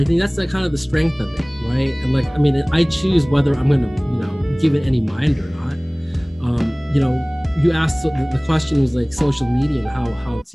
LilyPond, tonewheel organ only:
\new Staff \with { instrumentName = "Tonewheel organ" } { \clef bass \time 12/8 \key e \mixolydian \tempo 4. = 46 <cis fis a dis'>1. | <fis gis b d'>1. | }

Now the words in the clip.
I think that's the kind of the strength of it, right? And like, I mean, I choose whether I'm going to, you know, give it any mind or not. Um, you know, you asked the, question was like social media and how how it's